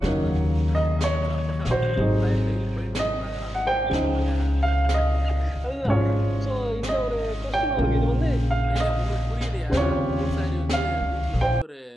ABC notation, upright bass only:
X:1
M:4/4
L:1/8
Q:"Swing" 1/4=62
K:Dblyd
V:1 name="Upright bass" clef=bass
E,,3 B,,, A,,,4 | D,,3 z A,,,4 | B,,,4 E,,2- (3E,, D,, B,,, |]